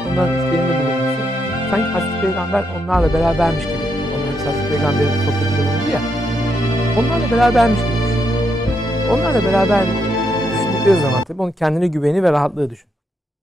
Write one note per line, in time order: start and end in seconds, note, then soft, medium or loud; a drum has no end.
0.07 0.75 C2 soft
0.07 1.51 C3 soft
0.07 1.12 C4 medium
0.07 2.74 C5 soft
0.07 1.48 E5 soft
0.07 2.74 G5 soft
1.17 1.52 G3 soft
1.50 2.18 F1 soft
1.50 2.71 F2 soft
1.50 2.23 A3 soft
1.50 2.74 F5 soft
2.93 5.76 G1 soft
2.93 5.76 G2 soft
2.93 8.63 A#3 soft
2.93 8.63 D4 soft
2.93 5.77 G4 soft
2.93 3.62 G4 soft
2.93 4.33 D5 medium
2.93 8.64 D5 soft
2.93 taiko soft
2.93 impact soft
3.68 4.02 A#4 soft
4.02 4.38 A4 soft
4.36 4.74 G4 soft
4.36 5.77 G5 medium
4.74 5.09 F4 soft
5.08 5.80 E4 soft
5.80 8.67 A#1 soft
5.80 8.67 A#2 soft
5.80 6.53 D4 soft
5.80 8.63 F4 soft
5.80 6.52 F5 medium
6.52 7.23 G4 soft
6.52 7.22 E5 medium
7.24 7.60 F4 soft
7.24 8.67 D5 medium
7.58 7.95 G4 soft
7.95 8.31 A4 soft
8.30 8.67 A#4 soft
8.66 11.23 A1 medium
8.66 11.23 A2 soft
8.66 11.23 C4 soft
8.66 11.23 E4 soft
8.66 11.23 A4 soft
8.66 9.38 C5 medium
8.66 11.23 C5 soft
8.66 10.08 E5 medium
8.66 taiko medium
9.38 9.74 A4 soft
9.73 10.10 G4 medium
10.09 10.46 A4 soft
10.09 11.23 A5 medium
10.45 10.81 G4 medium
10.81 11.18 F3 soft
11.17 11.23 E4 soft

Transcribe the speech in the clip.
Onların içlerinde bulunması sanki Hazreti Peygamber onlarla berabermiş gibi. Çünkü onlar hepsi Hazreti Peygamber'in sohbetinde bulundu ya. Evet. Onlarla berabermiş gibi düşünüyorlar. Onlarla beraber düşündükleri zaman tabii onun kendine güveni ve rahatlığı düşün.